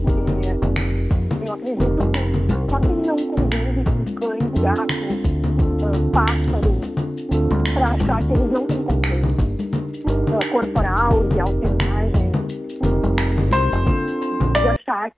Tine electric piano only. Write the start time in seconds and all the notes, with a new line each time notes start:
0.04 C4 D#4 G4
0.09 A#4
1.77 C4 D#4 G4
1.81 A#4
2.81 C4 D4 F4
2.86 A4
4.53 C4 D4 F4
4.58 A4
5.57 C4 D4 F4
5.62 A4
7.29 C4 D4 F4
7.34 A4
8.32 D4 D#4 G4
8.37 A#4
10.05 D4 D#4 G4
10.10 A#4
11.07 C4 D#4 G4
11.12 A#4
12.81 C4 D#4 G4
12.86 A#4
13.85 C4 D4 F4
13.90 A4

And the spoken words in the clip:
porque, ah, eu acredito que só quem não convive com cães, gato, ah, pássaro, para achar que eles não têm consciência ah, corporal, de autoimagem, e de achar